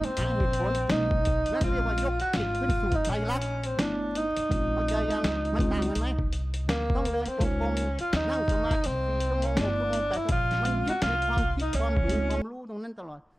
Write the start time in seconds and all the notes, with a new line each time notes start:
Already playing: D#4
0.04 C4, muted upright bass stroke, closed hi-hat
0.17 A#1, closed hi-hat
0.40 kick
0.53 closed hi-hat
0.75 closed hi-hat
0.88 B1 G#3 A#3 C#4 D#4, snare, closed hi-hat
1.11 kick
1.25 kick, closed hi-hat
1.46 muted upright bass stroke, closed hi-hat
1.60 A#1 G#3 C4 C#4 F4, kick, closed hi-hat
1.98 closed hi-hat
2.20 F#4, muted upright bass stroke, closed hi-hat
2.33 G#1 F4, snare, closed hi-hat
2.55 closed hi-hat
2.69 kick, closed hi-hat
2.92 D#4, kick, closed hi-hat
3.05 A#1, closed hi-hat
3.09 C#4
3.42 closed hi-hat
3.64 C4, closed hi-hat
3.77 G1 A3 B3 D4 E4, snare, closed hi-hat
4.15 D#4, closed hi-hat
4.37 muted upright bass stroke, closed hi-hat
4.49 A#1 G#3 C4 C#4, kick, closed hi-hat
4.53 F4
4.88 closed hi-hat
5.09 muted upright bass stroke, closed hi-hat
5.24 C#2, snare, closed hi-hat
5.45 closed hi-hat
5.58 G#3 C4 C#4 F4, kick, closed hi-hat
5.82 closed hi-hat
5.95 C2, closed hi-hat
6.19 kick
6.33 closed hi-hat
6.54 closed hi-hat
6.68 D2 A#3, snare, closed hi-hat
6.90 kick
7.05 closed hi-hat
7.26 C4, muted upright bass stroke, closed hi-hat
7.38 C#2 G#3 D#4 F4 C5, kick, closed hi-hat
7.43 C#4
7.77 closed hi-hat
7.99 F4, muted upright bass stroke, closed hi-hat
8.13 D#2 D#4, snare, closed hi-hat
8.33 closed hi-hat
8.48 kick, closed hi-hat
8.71 muted upright bass stroke, kick, closed hi-hat
8.84 C2 C4, closed hi-hat
9.20 closed hi-hat
9.42 C#4, closed hi-hat
9.55 G1 A3 B3 D4 E4, snare, closed hi-hat
9.60 D4
9.93 closed hi-hat
10.13 E4, muted upright bass stroke, closed hi-hat
10.29 A#1 F4, kick, closed hi-hat
10.51 snare, closed hi-hat
10.65 G#3 C4 C#4 F4, closed hi-hat
10.88 F#4, muted upright bass stroke, closed hi-hat
11.02 C2 F4, snare, closed hi-hat
11.22 closed hi-hat
11.37 kick, closed hi-hat
11.60 D#4, closed hi-hat
11.73 C#2 C#4, closed hi-hat
11.97 kick
12.08 G#3 C4 D#4 F4, closed hi-hat
12.30 closed hi-hat